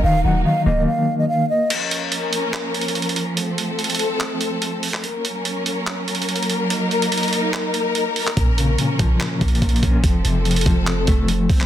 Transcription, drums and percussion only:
1.70 closed hi-hat medium
1.70 crash medium
1.91 closed hi-hat medium
2.12 closed hi-hat medium
2.33 closed hi-hat medium
2.53 clap loud
2.53 closed hi-hat medium
2.74 closed hi-hat medium
2.81 closed hi-hat medium
2.88 closed hi-hat medium
2.95 closed hi-hat medium
3.02 closed hi-hat medium
3.09 closed hi-hat medium
3.16 closed hi-hat medium
3.37 closed hi-hat medium
3.58 closed hi-hat medium
3.79 closed hi-hat soft
3.84 closed hi-hat medium
3.90 closed hi-hat medium
3.95 closed hi-hat medium
3.99 closed hi-hat medium
4.20 clap loud
4.20 closed hi-hat medium
4.41 closed hi-hat medium
4.62 closed hi-hat medium
4.83 open hi-hat medium
4.94 clap medium
5.04 closed hi-hat medium
5.25 closed hi-hat medium
5.45 closed hi-hat medium
5.66 closed hi-hat medium
5.87 clap loud
5.87 closed hi-hat medium
6.08 closed hi-hat medium
6.15 closed hi-hat medium
6.22 closed hi-hat medium
6.29 closed hi-hat medium
6.36 closed hi-hat medium
6.43 closed hi-hat medium
6.50 closed hi-hat medium
6.70 closed hi-hat medium
6.91 closed hi-hat soft
7.02 closed hi-hat medium
7.12 closed hi-hat medium
7.17 closed hi-hat medium
7.23 closed hi-hat medium
7.28 closed hi-hat soft
7.33 closed hi-hat medium
7.53 clap loud
7.53 closed hi-hat medium
7.74 closed hi-hat medium
7.95 closed hi-hat medium
8.16 closed hi-hat medium
8.16 open hi-hat medium
8.27 clap medium
8.27 closed hi-hat medium
8.37 kick loud
8.37 closed hi-hat medium
8.58 closed hi-hat medium
8.78 closed hi-hat medium
8.99 kick medium
8.99 closed hi-hat medium
9.20 clap loud
9.20 closed hi-hat medium
9.41 kick loud
9.41 closed hi-hat medium
9.48 closed hi-hat medium
9.55 closed hi-hat medium
9.62 kick medium
9.62 closed hi-hat medium
9.69 closed hi-hat medium
9.76 closed hi-hat medium
9.83 kick medium
9.83 closed hi-hat medium
10.04 kick loud
10.04 closed hi-hat medium
10.25 closed hi-hat medium
10.45 closed hi-hat soft
10.51 closed hi-hat medium
10.56 closed hi-hat medium
10.61 closed hi-hat medium
10.66 kick medium
10.66 closed hi-hat medium
10.87 clap loud
10.87 closed hi-hat medium
11.07 kick loud
11.07 closed hi-hat medium
11.28 closed hi-hat medium
11.50 kick medium
11.50 open hi-hat medium
11.61 clap medium

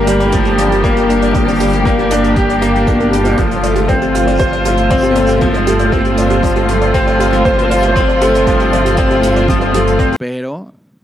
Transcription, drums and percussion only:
0.07 closed hi-hat medium
0.20 closed hi-hat soft
0.32 kick loud
0.32 closed hi-hat medium
0.45 closed hi-hat soft
0.58 closed hi-hat medium
0.72 closed hi-hat medium
0.84 kick loud
0.84 closed hi-hat medium
0.96 closed hi-hat soft
1.10 closed hi-hat medium
1.22 closed hi-hat soft
1.35 kick loud
1.35 closed hi-hat medium
1.48 closed hi-hat soft
1.60 closed hi-hat medium
1.73 closed hi-hat medium
1.85 kick loud
1.85 closed hi-hat medium
1.99 closed hi-hat soft
2.11 closed hi-hat medium
2.24 closed hi-hat medium
2.36 kick loud
2.36 closed hi-hat medium
2.50 closed hi-hat soft
2.62 closed hi-hat medium
2.75 closed hi-hat medium
2.87 kick loud
2.87 closed hi-hat medium
3.00 closed hi-hat soft
3.13 closed hi-hat medium
3.25 closed hi-hat medium
3.38 kick loud
3.38 closed hi-hat medium
3.51 closed hi-hat soft
3.63 closed hi-hat medium
3.75 closed hi-hat soft
3.89 kick loud
3.89 closed hi-hat medium
4.01 closed hi-hat soft
4.15 closed hi-hat medium
4.27 closed hi-hat medium
4.39 kick loud
4.39 closed hi-hat medium
4.53 closed hi-hat soft
4.65 closed hi-hat medium
4.77 closed hi-hat medium
4.90 kick loud
4.90 closed hi-hat medium
5.03 closed hi-hat soft
5.15 closed hi-hat medium
5.29 closed hi-hat soft
5.41 kick loud
5.41 closed hi-hat medium
5.54 closed hi-hat soft
5.67 closed hi-hat medium
5.79 closed hi-hat soft
5.92 kick loud
5.92 closed hi-hat medium
6.05 closed hi-hat soft
6.17 closed hi-hat medium
6.30 closed hi-hat soft
6.43 kick loud
6.43 closed hi-hat medium
6.56 closed hi-hat soft
6.68 closed hi-hat medium
6.81 closed hi-hat medium
6.94 kick loud
6.94 closed hi-hat medium
7.07 closed hi-hat soft
7.20 closed hi-hat medium
7.33 closed hi-hat medium
7.45 kick loud
7.45 closed hi-hat soft
7.59 closed hi-hat soft
7.71 closed hi-hat medium
7.83 closed hi-hat soft
7.96 kick loud
7.96 closed hi-hat medium
8.09 closed hi-hat soft
8.21 closed hi-hat medium
8.35 closed hi-hat soft
8.47 kick loud
8.47 closed hi-hat medium
8.60 closed hi-hat soft
8.73 closed hi-hat medium
8.86 closed hi-hat medium
8.97 kick loud
8.97 closed hi-hat medium
9.10 closed hi-hat soft
9.23 closed hi-hat medium
9.36 closed hi-hat soft
9.48 kick loud
9.48 closed hi-hat medium
9.61 closed hi-hat soft
9.74 closed hi-hat medium
9.87 closed hi-hat soft
9.99 kick loud
9.99 closed hi-hat medium
10.12 closed hi-hat soft

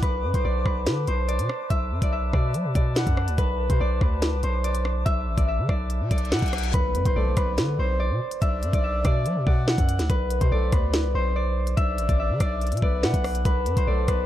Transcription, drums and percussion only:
0.03 kick loud
0.03 closed hi-hat medium
0.34 kick loud
0.34 closed hi-hat medium
0.66 kick medium
0.66 cross-stick medium
0.86 snare loud
0.86 closed hi-hat medium
1.07 closed hi-hat medium
1.29 closed hi-hat medium
1.39 closed hi-hat medium
1.49 cross-stick loud
1.70 kick loud
1.70 closed hi-hat medium
2.02 kick loud
2.02 closed hi-hat medium
2.33 kick loud
2.33 cross-stick medium
2.54 closed hi-hat medium
2.75 kick medium
2.75 closed hi-hat medium
2.96 snare loud
2.96 closed hi-hat medium
3.07 kick loud
3.07 closed hi-hat medium
3.17 cross-stick loud
3.28 closed hi-hat medium
3.38 kick loud
3.38 closed hi-hat medium
3.70 kick loud
3.70 closed hi-hat medium
4.01 kick loud
4.01 cross-stick medium
4.22 snare loud
4.22 closed hi-hat medium
4.43 closed hi-hat medium
4.64 closed hi-hat medium
4.75 closed hi-hat medium
4.85 cross-stick loud
5.06 kick loud
5.06 closed hi-hat medium
5.38 kick loud
5.38 closed hi-hat medium
5.69 kick loud
5.69 cross-stick medium
5.90 closed hi-hat medium
6.11 kick loud
6.11 closed hi-hat medium
6.18 closed hi-hat medium
6.25 closed hi-hat medium
6.32 snare loud
6.32 closed hi-hat medium
6.39 kick loud
6.39 closed hi-hat medium
6.42 closed hi-hat medium
6.46 closed hi-hat soft
6.48 closed hi-hat medium
6.53 cross-stick loud
6.53 closed hi-hat medium
6.58 closed hi-hat medium
6.63 closed hi-hat medium
6.74 kick loud
6.74 closed hi-hat medium
6.95 closed hi-hat medium
7.05 kick loud
7.05 closed hi-hat medium
7.37 kick loud
7.37 cross-stick loud
7.37 closed hi-hat medium
7.58 snare loud
7.58 closed hi-hat medium
8.31 closed hi-hat medium
8.42 kick loud
8.42 closed hi-hat medium
8.63 closed hi-hat medium
8.73 kick loud
8.73 closed hi-hat medium
9.05 kick loud
9.05 cross-stick medium
9.05 closed hi-hat medium
9.26 closed hi-hat medium
9.47 kick loud
9.68 snare loud
9.78 kick loud
9.78 closed hi-hat medium
9.89 closed hi-hat medium
9.99 snare medium
9.99 closed hi-hat medium
10.10 kick loud
10.10 closed hi-hat medium
10.30 closed hi-hat medium
10.41 kick loud
10.41 closed hi-hat medium
10.72 kick loud
10.72 cross-stick medium
10.72 closed hi-hat medium
10.93 snare loud
10.93 closed hi-hat medium
11.67 closed hi-hat medium
11.77 kick loud
11.77 closed hi-hat medium
11.98 closed hi-hat medium
12.09 kick loud
12.09 closed hi-hat medium
12.40 kick loud
12.40 cross-stick medium
12.40 closed hi-hat medium
12.61 closed hi-hat soft
12.67 closed hi-hat medium
12.72 closed hi-hat medium
12.77 closed hi-hat medium
12.82 kick loud
13.03 snare loud
13.14 kick loud
13.14 closed hi-hat medium
13.24 cross-stick loud
13.24 open hi-hat medium
13.35 closed hi-hat medium
13.45 kick loud
13.45 closed hi-hat medium
13.66 closed hi-hat medium
13.77 kick loud
13.77 closed hi-hat medium
14.08 kick loud
14.08 cross-stick medium
14.08 closed hi-hat medium

